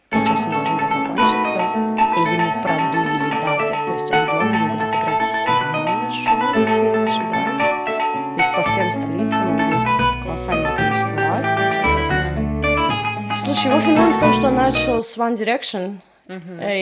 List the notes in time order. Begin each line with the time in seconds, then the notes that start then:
0.12 A2 E3 G#3 C#4 G#4 A4
0.26 A4, low agogo
0.39 B3
0.52 C#4 A4
0.66 G#3, low agogo
0.79 A4
0.91 C#4 A4
1.06 muted clean electric guitar stroke
1.18 B2 D#3 A3 D#4 B4, low agogo
1.22 F#4
1.33 B4
1.45 D#4 D#5
1.59 low agogo
1.73 A3
1.98 D#4 A5, low agogo
2.13 B4
2.25 A2 A4
2.39 A4, low agogo
2.54 B3
2.67 C#4 A4
2.79 G3, low agogo
2.94 A4
3.04 B3 A4
3.19 C#4 A4
3.31 D3, muted clean electric guitar stroke, low agogo
3.47 D5
3.60 A4 E5
3.73 low agogo
3.87 F#4
4.13 A4 F#5, low agogo
4.28 D5
4.40 A2 A4
4.53 A4, low agogo
4.69 E4
4.81 A4
4.93 low agogo
5.08 A4
5.20 E4 A4
5.34 A4
5.46 B2 B4, low agogo
5.61 B4
5.74 D#4 D#5
5.87 low agogo
6.02 B3
6.26 D#4 A5, low agogo
6.41 B4
6.53 A2 A3 G4 A4, muted nylon-string guitar stroke
6.67 A4, low agogo
6.82 G4
6.94 A4
7.07 B2, low agogo
7.20 muted clean electric guitar stroke
7.33 C#3 A4
7.47 A4
7.60 D4 F#4 D5, muted nylon-string guitar stroke, low agogo
7.87 A4 E5
8.00 low agogo
8.14 C#3
8.39 B2 F#5, low agogo
8.54 D5
8.66 A1 A2 A4
8.80 A4
8.94 C#4
9.18 A3
9.32 A4
9.47 C#4
9.59 A4
9.72 B1 A4, muted nylon-string guitar stroke
9.86 B4
9.99 B1 B3 B4
10.25 F#3
10.52 B3 D#5
10.65 A4
10.78 A1 A2 G4
10.91 G4
11.05 G3
11.18 G4
11.32 E3
11.44 G4
11.57 G3 G4
11.71 G4
11.84 D2 D3 E4
11.97 E4
12.10 D2 D4 F#4
12.36 A3
12.63 D4 D5
12.77 E4
12.89 A1 G#4, muted nylon-string guitar stroke
13.05 G#4
13.17 G#3
13.31 G#4
13.43 G#2
13.57 G#4
13.70 A2 G#4
13.85 G#4
13.95 B1 B2 D#3 A3 D#4 F#4 A4
14.10 A4
14.21 B1 A3 B4
14.47 C#3
14.75 B2 D#5